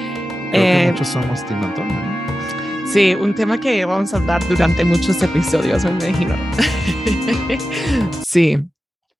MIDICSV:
0, 0, Header, 1, 8, 480
1, 0, Start_track
1, 0, Tempo, 530973
1, 1828, Time_signature, 4, 2, 24, 8
1, 7446, End_track
2, 0, Start_track
2, 0, Title_t, "Synth texture"
2, 0, Program_c, 0, 99
2, 0, Note_on_c, 0, 79, 72
2, 3267, Note_off_c, 0, 79, 0
2, 7446, End_track
3, 0, Start_track
3, 0, Title_t, "Muted trumpet"
3, 0, Program_c, 1, 59
3, 0, Note_on_c, 1, 72, 76
3, 629, Note_on_c, 1, 70, 79
3, 643, Note_off_c, 1, 72, 0
3, 871, Note_on_c, 1, 68, 83
3, 884, Note_off_c, 1, 70, 0
3, 1104, Note_off_c, 1, 68, 0
3, 1110, Note_on_c, 1, 68, 77
3, 1344, Note_on_c, 1, 70, 89
3, 1358, Note_off_c, 1, 68, 0
3, 1520, Note_off_c, 1, 70, 0
3, 1525, Note_on_c, 1, 73, 66
3, 1588, Note_on_c, 1, 72, 85
3, 1602, Note_off_c, 1, 73, 0
3, 1826, Note_off_c, 1, 72, 0
3, 1831, Note_on_c, 1, 73, 92
3, 3233, Note_off_c, 1, 73, 0
3, 3750, Note_on_c, 1, 72, 105
3, 4710, Note_on_c, 1, 70, 102
3, 4723, Note_off_c, 1, 72, 0
3, 5071, Note_on_c, 1, 68, 96
3, 5084, Note_off_c, 1, 70, 0
3, 5417, Note_off_c, 1, 68, 0
3, 5423, Note_on_c, 1, 67, 85
3, 5669, Note_on_c, 1, 70, 94
3, 5682, Note_off_c, 1, 67, 0
3, 5905, Note_on_c, 1, 72, 104
3, 5918, Note_off_c, 1, 70, 0
3, 7346, Note_off_c, 1, 72, 0
3, 7446, End_track
4, 0, Start_track
4, 0, Title_t, "Steel tongue drum"
4, 0, Program_c, 2, 114
4, 152, Note_on_c, 2, 70, 69
4, 221, Note_off_c, 2, 70, 0
4, 390, Note_on_c, 2, 63, 89
4, 508, Note_off_c, 2, 63, 0
4, 631, Note_on_c, 2, 60, 82
4, 749, Note_off_c, 2, 60, 0
4, 871, Note_on_c, 2, 61, 72
4, 1098, Note_off_c, 2, 61, 0
4, 1113, Note_on_c, 2, 70, 74
4, 1182, Note_off_c, 2, 70, 0
4, 1349, Note_on_c, 2, 63, 94
4, 1468, Note_off_c, 2, 63, 0
4, 1720, Note_on_c, 2, 58, 69
4, 1782, Note_off_c, 2, 58, 0
4, 1831, Note_on_c, 2, 58, 83
4, 1949, Note_off_c, 2, 58, 0
4, 2074, Note_on_c, 2, 70, 70
4, 2143, Note_off_c, 2, 70, 0
4, 2312, Note_on_c, 2, 63, 93
4, 2429, Note_off_c, 2, 63, 0
4, 2553, Note_on_c, 2, 60, 83
4, 2670, Note_off_c, 2, 60, 0
4, 2788, Note_on_c, 2, 61, 75
4, 2901, Note_off_c, 2, 61, 0
4, 3028, Note_on_c, 2, 63, 94
4, 3141, Note_off_c, 2, 63, 0
4, 3748, Note_on_c, 2, 58, 90
4, 3867, Note_off_c, 2, 58, 0
4, 3989, Note_on_c, 2, 70, 78
4, 4060, Note_off_c, 2, 70, 0
4, 4230, Note_on_c, 2, 63, 105
4, 4348, Note_off_c, 2, 63, 0
4, 4468, Note_on_c, 2, 60, 96
4, 4587, Note_off_c, 2, 60, 0
4, 4710, Note_on_c, 2, 60, 82
4, 4938, Note_off_c, 2, 60, 0
4, 4952, Note_on_c, 2, 70, 78
4, 5022, Note_off_c, 2, 70, 0
4, 5191, Note_on_c, 2, 63, 105
4, 5309, Note_off_c, 2, 63, 0
4, 5559, Note_on_c, 2, 58, 76
4, 5622, Note_off_c, 2, 58, 0
4, 5670, Note_on_c, 2, 58, 91
4, 5788, Note_off_c, 2, 58, 0
4, 5910, Note_on_c, 2, 70, 76
4, 5981, Note_off_c, 2, 70, 0
4, 6149, Note_on_c, 2, 63, 107
4, 6268, Note_off_c, 2, 63, 0
4, 6389, Note_on_c, 2, 60, 102
4, 6508, Note_off_c, 2, 60, 0
4, 6629, Note_on_c, 2, 60, 85
4, 6857, Note_off_c, 2, 60, 0
4, 6869, Note_on_c, 2, 70, 81
4, 6940, Note_off_c, 2, 70, 0
4, 7109, Note_on_c, 2, 63, 112
4, 7228, Note_off_c, 2, 63, 0
4, 7446, End_track
5, 0, Start_track
5, 0, Title_t, "Analog synth pad"
5, 0, Program_c, 3, 89
5, 0, Note_on_c, 3, 49, 76
5, 0, Note_on_c, 3, 56, 78
5, 0, Note_on_c, 3, 63, 73
5, 0, Note_on_c, 3, 65, 89
5, 1790, Note_off_c, 3, 63, 0
5, 3230, Note_off_c, 3, 56, 0
5, 3231, Note_off_c, 3, 49, 0
5, 3231, Note_off_c, 3, 65, 0
5, 3742, Note_on_c, 3, 51, 81
5, 3742, Note_on_c, 3, 60, 81
5, 3745, Note_on_c, 3, 63, 87
5, 3746, Note_on_c, 3, 48, 88
5, 5646, Note_off_c, 3, 60, 0
5, 5670, Note_on_c, 3, 58, 81
5, 7446, Note_off_c, 3, 48, 0
5, 7446, Note_off_c, 3, 51, 0
5, 7446, Note_off_c, 3, 58, 0
5, 7446, Note_off_c, 3, 63, 0
5, 7446, End_track
6, 0, Start_track
6, 0, Title_t, "Analog synth bass"
6, 0, Program_c, 4, 38
6, 3747, Note_on_c, 4, 36, 95
6, 4033, Note_off_c, 4, 36, 0
6, 4114, Note_on_c, 4, 36, 97
6, 4395, Note_off_c, 4, 36, 0
6, 4469, Note_on_c, 4, 36, 85
6, 4544, Note_off_c, 4, 36, 0
6, 4832, Note_on_c, 4, 34, 82
6, 4902, Note_off_c, 4, 34, 0
6, 5186, Note_on_c, 4, 36, 84
6, 5263, Note_off_c, 4, 36, 0
6, 5666, Note_on_c, 4, 36, 98
6, 5953, Note_off_c, 4, 36, 0
6, 6029, Note_on_c, 4, 36, 100
6, 6313, Note_off_c, 4, 36, 0
6, 6382, Note_on_c, 4, 36, 87
6, 6460, Note_off_c, 4, 36, 0
6, 6748, Note_on_c, 4, 34, 77
6, 6820, Note_off_c, 4, 34, 0
6, 7106, Note_on_c, 4, 36, 86
6, 7183, Note_off_c, 4, 36, 0
6, 7446, End_track
7, 0, Start_track
7, 0, Title_t, "Cajon"
7, 140, Note_on_c, 9, 38, 62
7, 231, Note_off_c, 9, 38, 0
7, 271, Note_on_c, 9, 38, 59
7, 362, Note_off_c, 9, 38, 0
7, 1102, Note_on_c, 9, 38, 54
7, 1108, Note_on_c, 9, 36, 78
7, 1192, Note_off_c, 9, 38, 0
7, 1199, Note_off_c, 9, 36, 0
7, 1472, Note_on_c, 9, 38, 62
7, 1562, Note_off_c, 9, 38, 0
7, 1715, Note_on_c, 9, 36, 70
7, 1805, Note_off_c, 9, 36, 0
7, 2063, Note_on_c, 9, 36, 77
7, 2070, Note_on_c, 9, 38, 60
7, 2153, Note_off_c, 9, 36, 0
7, 2160, Note_off_c, 9, 38, 0
7, 2199, Note_on_c, 9, 38, 49
7, 2290, Note_off_c, 9, 38, 0
7, 3992, Note_on_c, 9, 38, 67
7, 4082, Note_off_c, 9, 38, 0
7, 4120, Note_on_c, 9, 38, 69
7, 4210, Note_off_c, 9, 38, 0
7, 4948, Note_on_c, 9, 36, 85
7, 4951, Note_on_c, 9, 38, 67
7, 5039, Note_off_c, 9, 36, 0
7, 5042, Note_off_c, 9, 38, 0
7, 5310, Note_on_c, 9, 38, 71
7, 5400, Note_off_c, 9, 38, 0
7, 5550, Note_on_c, 9, 36, 93
7, 5640, Note_off_c, 9, 36, 0
7, 5897, Note_on_c, 9, 38, 63
7, 5903, Note_on_c, 9, 36, 97
7, 5987, Note_off_c, 9, 38, 0
7, 5993, Note_off_c, 9, 36, 0
7, 6035, Note_on_c, 9, 38, 61
7, 6125, Note_off_c, 9, 38, 0
7, 7239, Note_on_c, 9, 36, 90
7, 7329, Note_off_c, 9, 36, 0
7, 7352, Note_on_c, 9, 38, 62
7, 7443, Note_off_c, 9, 38, 0
7, 7446, End_track
8, 0, Start_track
8, 0, Title_t, "Drums"
8, 3748, Note_on_c, 9, 36, 108
8, 3756, Note_on_c, 9, 69, 34
8, 3839, Note_off_c, 9, 36, 0
8, 3846, Note_off_c, 9, 69, 0
8, 3987, Note_on_c, 9, 42, 94
8, 3994, Note_on_c, 9, 69, 76
8, 4077, Note_off_c, 9, 42, 0
8, 4085, Note_off_c, 9, 69, 0
8, 4119, Note_on_c, 9, 69, 48
8, 4209, Note_off_c, 9, 69, 0
8, 4228, Note_on_c, 9, 36, 113
8, 4235, Note_on_c, 9, 69, 35
8, 4319, Note_off_c, 9, 36, 0
8, 4325, Note_off_c, 9, 69, 0
8, 4469, Note_on_c, 9, 42, 93
8, 4476, Note_on_c, 9, 69, 79
8, 4560, Note_off_c, 9, 42, 0
8, 4567, Note_off_c, 9, 69, 0
8, 4604, Note_on_c, 9, 69, 45
8, 4694, Note_off_c, 9, 69, 0
8, 4707, Note_on_c, 9, 36, 103
8, 4711, Note_on_c, 9, 38, 81
8, 4718, Note_on_c, 9, 69, 34
8, 4798, Note_off_c, 9, 36, 0
8, 4801, Note_off_c, 9, 38, 0
8, 4808, Note_off_c, 9, 69, 0
8, 4949, Note_on_c, 9, 42, 91
8, 4956, Note_on_c, 9, 69, 80
8, 5039, Note_off_c, 9, 42, 0
8, 5047, Note_off_c, 9, 69, 0
8, 5081, Note_on_c, 9, 69, 44
8, 5171, Note_off_c, 9, 69, 0
8, 5187, Note_on_c, 9, 36, 112
8, 5197, Note_on_c, 9, 69, 34
8, 5277, Note_off_c, 9, 36, 0
8, 5287, Note_off_c, 9, 69, 0
8, 5427, Note_on_c, 9, 42, 88
8, 5434, Note_on_c, 9, 69, 72
8, 5517, Note_off_c, 9, 42, 0
8, 5524, Note_off_c, 9, 69, 0
8, 5561, Note_on_c, 9, 69, 45
8, 5651, Note_off_c, 9, 69, 0
8, 5667, Note_on_c, 9, 36, 108
8, 5676, Note_on_c, 9, 69, 34
8, 5757, Note_off_c, 9, 36, 0
8, 5767, Note_off_c, 9, 69, 0
8, 5908, Note_on_c, 9, 42, 86
8, 5915, Note_on_c, 9, 69, 78
8, 5998, Note_off_c, 9, 42, 0
8, 6005, Note_off_c, 9, 69, 0
8, 6041, Note_on_c, 9, 69, 49
8, 6131, Note_off_c, 9, 69, 0
8, 6147, Note_on_c, 9, 36, 112
8, 6156, Note_on_c, 9, 69, 35
8, 6238, Note_off_c, 9, 36, 0
8, 6246, Note_off_c, 9, 69, 0
8, 6390, Note_on_c, 9, 42, 88
8, 6397, Note_on_c, 9, 69, 77
8, 6480, Note_off_c, 9, 42, 0
8, 6487, Note_off_c, 9, 69, 0
8, 6523, Note_on_c, 9, 69, 47
8, 6614, Note_off_c, 9, 69, 0
8, 6628, Note_on_c, 9, 36, 114
8, 6629, Note_on_c, 9, 38, 80
8, 6637, Note_on_c, 9, 69, 34
8, 6719, Note_off_c, 9, 36, 0
8, 6720, Note_off_c, 9, 38, 0
8, 6727, Note_off_c, 9, 69, 0
8, 6866, Note_on_c, 9, 42, 89
8, 6873, Note_on_c, 9, 69, 79
8, 6956, Note_off_c, 9, 42, 0
8, 6963, Note_off_c, 9, 69, 0
8, 6999, Note_on_c, 9, 69, 45
8, 7089, Note_off_c, 9, 69, 0
8, 7107, Note_on_c, 9, 36, 119
8, 7110, Note_on_c, 9, 69, 37
8, 7198, Note_off_c, 9, 36, 0
8, 7201, Note_off_c, 9, 69, 0
8, 7346, Note_on_c, 9, 42, 85
8, 7353, Note_on_c, 9, 69, 75
8, 7436, Note_off_c, 9, 42, 0
8, 7443, Note_off_c, 9, 69, 0
8, 7446, End_track
0, 0, End_of_file